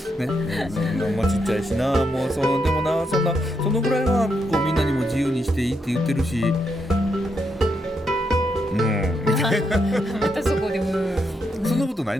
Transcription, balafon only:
0.05 0.76 A4 medium
0.29 0.75 E3 medium
0.29 1.00 G4 medium
0.76 1.23 E3 medium
0.76 1.47 B4 medium
1.00 1.47 A4 medium
1.24 1.71 G3 medium
1.47 1.93 G4 medium
1.70 2.16 C#5 medium
1.94 2.40 G4 medium
2.17 2.88 C#5 medium
2.41 2.65 G4 medium
2.88 3.59 G4 medium
3.12 3.58 D3 medium
3.12 3.82 A4 medium
3.60 4.07 D3 medium
3.83 4.30 A4 medium
4.07 4.54 G3 medium
4.30 4.76 G4 medium
4.54 5.00 C#5 medium
4.78 5.24 G4 medium
5.01 5.72 C#5 medium
5.25 5.48 G4 medium
5.96 6.42 E3 medium
5.96 6.66 B4 medium
6.43 6.90 E3 medium
6.67 7.14 B4 medium
6.90 7.38 G3 medium
7.13 7.60 G4 medium
7.37 7.83 C#5 medium
7.61 8.07 G4 medium
7.84 8.56 C#5 medium
8.08 8.32 G4 medium
8.55 9.27 G4 medium
8.79 9.25 D3 medium
8.79 9.49 A4 medium
9.27 9.74 D3 medium
9.50 9.98 A4 medium
9.74 10.22 G3 medium
9.98 10.45 G4 medium
10.22 10.69 C#5 medium
10.46 10.92 G4 medium
10.70 11.41 C#5 medium
10.94 11.17 G4 medium
11.41 11.88 A4 soft
11.65 11.88 E3 medium
11.65 11.88 B4 medium

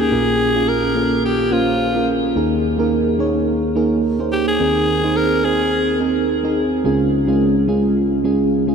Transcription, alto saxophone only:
0.00 0.70 G#4 medium
0.69 1.24 A#4 loud
1.25 1.54 G4 medium
1.52 2.08 F4 medium
4.32 4.47 G4 medium
4.48 5.18 G#4 medium
5.17 5.46 A#4 loud
5.45 6.01 G#4 medium

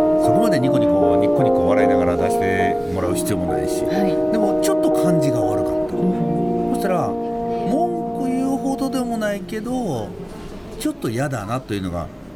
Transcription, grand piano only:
0.00 0.62 A#1 soft
0.00 0.23 F4 soft
0.00 0.24 A4 soft
0.00 0.24 F5 soft
0.23 0.58 F4 soft
0.23 0.58 A4 soft
0.23 0.59 F5 soft
0.62 0.99 A#1 soft
1.01 1.36 G#4 soft
1.01 1.36 A#4 soft
1.01 1.36 F5 soft
1.39 1.74 G#4 soft
1.39 1.74 A#4 soft
1.39 1.75 F5 soft
1.79 2.15 G#4 soft
1.79 2.15 A#4 soft
1.79 2.15 F5 soft
2.18 2.55 G#4 soft
2.18 2.56 A#4 soft
2.18 2.56 F5 soft
2.59 2.98 G#4 soft
2.59 2.98 A#4 soft
2.59 2.98 F5 soft
3.02 3.46 A#1 soft
3.48 3.91 F#4 soft
3.48 3.91 A#4 soft
3.48 3.91 F#5 soft
3.95 4.38 F#4 soft
3.95 4.38 A#4 soft
3.95 4.38 F#5 soft
4.42 4.85 F#4 soft
4.42 4.85 A#4 soft
4.42 4.86 F#5 soft
4.91 5.37 F#4 soft
4.91 5.37 A#4 soft
4.91 5.37 F#5 soft
5.41 5.86 F#4 soft
5.41 5.86 A#4 soft
5.41 5.87 F#5 soft
5.91 9.65 A#1 soft
5.98 9.72 F2 soft
6.06 9.80 F3 soft
6.13 9.87 A#3 soft
6.20 9.94 D4 soft
6.28 10.02 F4 soft

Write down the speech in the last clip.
そこまでニコニコニッコニコ笑いながら出してもらう必要もないし、はい。でもちょっと感じが悪かった、うん。そしたら文句言うほどでもないけどちょっと嫌だなというのが